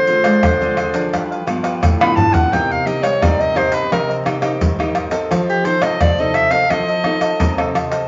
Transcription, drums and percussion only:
0.07 pandeiro soft
0.07 shaker medium
0.24 pandeiro medium
0.24 tamborim medium
0.24 shaker medium
0.43 pandeiro medium
0.43 tamborim medium
0.43 shaker medium
0.43 surdo medium
0.62 pandeiro soft
0.62 shaker soft
0.77 pandeiro medium
0.77 tamborim medium
0.77 shaker medium
0.94 pandeiro medium
0.94 shaker medium
1.13 pandeiro medium
1.13 tamborim medium
1.13 shaker medium
1.13 surdo medium
1.32 pandeiro soft
1.32 shaker soft
1.47 pandeiro soft
1.47 tamborim medium
1.47 shaker medium
1.64 pandeiro medium
1.64 tamborim medium
1.64 shaker medium
1.83 pandeiro medium
1.83 tamborim medium
1.83 shaker medium
1.83 surdo loud
2.01 pandeiro soft
2.01 tamborim medium
2.01 shaker soft
2.17 surdo loud
2.17 pandeiro medium
2.34 pandeiro medium
2.34 shaker medium
2.34 surdo medium
2.53 pandeiro medium
2.53 tamborim medium
2.53 shaker medium
2.53 surdo soft
2.71 pandeiro soft
2.71 shaker soft
2.87 pandeiro medium
3.03 pandeiro medium
3.03 tamborim medium
3.03 shaker medium
3.22 pandeiro medium
3.22 tamborim medium
3.22 shaker medium
3.22 surdo loud
3.41 pandeiro soft
3.41 shaker soft
3.56 pandeiro medium
3.56 tamborim medium
3.56 shaker medium
3.72 pandeiro medium
3.72 shaker medium
3.92 pandeiro medium
3.92 tamborim medium
3.92 shaker medium
3.92 surdo soft
4.11 pandeiro soft
4.11 shaker soft
4.26 pandeiro medium
4.26 tamborim medium
4.26 shaker medium
4.42 pandeiro medium
4.42 tamborim medium
4.42 shaker medium
4.61 pandeiro medium
4.61 shaker medium
4.61 surdo loud
4.80 pandeiro soft
4.80 tamborim medium
4.80 shaker soft
4.95 pandeiro medium
4.95 tamborim medium
5.11 pandeiro medium
5.11 shaker medium
5.31 pandeiro medium
5.31 tamborim medium
5.31 shaker medium
5.31 surdo medium
5.50 pandeiro soft
5.50 shaker soft
5.65 pandeiro medium
5.65 shaker medium
5.82 pandeiro medium
5.82 tamborim medium
5.82 shaker medium
6.00 pandeiro medium
6.00 tamborim medium
6.00 shaker medium
6.00 surdo loud
6.18 pandeiro soft
6.18 shaker soft
6.34 pandeiro medium
6.34 tamborim medium
6.51 pandeiro medium
6.51 shaker medium
6.70 pandeiro medium
6.70 tamborim medium
6.70 shaker medium
6.70 surdo medium
6.88 pandeiro soft
6.88 shaker soft
7.04 pandeiro soft
7.04 tamborim medium
7.21 pandeiro medium
7.21 tamborim medium
7.21 shaker medium
7.40 pandeiro medium
7.40 shaker loud
7.40 surdo loud
7.58 pandeiro soft
7.58 tamborim medium
7.58 shaker soft
7.75 pandeiro medium
7.75 tamborim medium
7.92 pandeiro medium
7.92 shaker medium

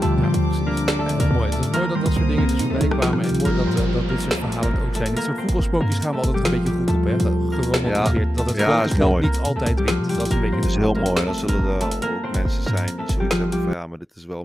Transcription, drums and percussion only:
0.02 closed hi-hat medium
0.34 closed hi-hat medium
0.77 closed hi-hat medium
0.88 finger snap loud
0.88 snare loud
1.09 closed hi-hat medium
1.20 closed hi-hat medium
1.52 closed hi-hat medium
1.63 closed hi-hat medium
1.74 closed hi-hat medium
2.06 closed hi-hat medium
2.49 closed hi-hat medium
2.59 closed hi-hat medium
2.81 closed hi-hat medium
2.91 cross-stick loud
3.02 finger snap medium
3.02 snare loud
3.02 closed hi-hat medium
3.13 cross-stick medium
3.24 closed hi-hat soft
3.24 open hi-hat medium
3.29 closed hi-hat medium
3.34 closed hi-hat medium
3.40 closed hi-hat medium
3.45 closed hi-hat medium
3.77 closed hi-hat medium
4.20 closed hi-hat medium
4.31 finger snap loud
4.31 snare loud
4.52 closed hi-hat medium
4.63 closed hi-hat medium
4.95 closed hi-hat medium
5.06 closed hi-hat medium
5.17 closed hi-hat medium
5.49 closed hi-hat medium
5.92 closed hi-hat medium
6.02 closed hi-hat medium
6.24 closed hi-hat medium
6.45 finger snap medium
6.45 snare loud
6.45 closed hi-hat medium
6.66 closed hi-hat medium
6.88 closed hi-hat medium
7.20 closed hi-hat medium
7.63 closed hi-hat medium
7.74 finger snap loud
7.74 snare loud
7.95 closed hi-hat medium
8.06 closed hi-hat medium
8.38 closed hi-hat medium
8.49 closed hi-hat medium
8.59 closed hi-hat medium
8.91 closed hi-hat medium
9.34 closed hi-hat medium
9.45 closed hi-hat medium
9.66 closed hi-hat medium
9.88 finger snap medium
9.88 snare loud
9.88 closed hi-hat medium
10.09 closed hi-hat soft
10.09 open hi-hat medium
10.15 closed hi-hat medium
10.20 closed hi-hat medium
10.25 closed hi-hat medium
10.31 closed hi-hat medium
10.63 closed hi-hat medium
11.06 closed hi-hat medium
11.17 finger snap loud
11.17 snare loud
11.38 closed hi-hat medium
11.48 closed hi-hat medium
11.81 closed hi-hat medium
11.91 closed hi-hat medium
12.02 closed hi-hat medium
12.34 closed hi-hat medium
12.77 closed hi-hat medium
12.88 closed hi-hat medium
13.09 closed hi-hat medium
13.31 finger snap medium
13.31 snare loud
13.31 closed hi-hat medium
13.52 closed hi-hat medium

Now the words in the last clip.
Ja, precies. Ja, heel mooi. Het is mooi dat dat soort dingen dus voorbij kwamen. En mooi dat, eh, dat dit soort verhalen er ook zijn. Dit soort voetbalsprookjes gaan we altijd een beetje goed op, hè? Ge- Geromantiseerd. dat het Ja, grote geld mooi. niet altijd wint. Dat is een beetje het Het is heel toch? mooi. Dan zullen er ook mensen zijn die zoiets hebben van ja, maar dit is wel